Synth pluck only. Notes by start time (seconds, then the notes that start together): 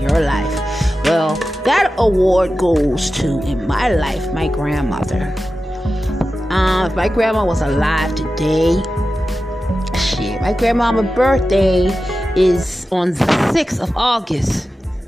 0.10 G#3
0.33 G#3
0.57 G#4
1.05 G#3
1.29 G#3
2.01 F#3
2.25 F#3
2.50 F#4
2.97 F#3
3.21 F#3
3.93 F#3
4.17 F#3
4.41 F#4
4.89 F#3
5.13 F#3
5.86 G#3
6.09 G#3
6.33 G#4
6.82 G#3
7.05 G#3
7.78 G#3
8.01 G#3
8.25 G#4
8.73 G#3
8.97 G#3
9.69 F#3
9.93 F#3
10.17 F#4
10.65 F#3
10.89 F#3
11.61 F#3
11.85 F#3
12.09 F#4
12.57 F#3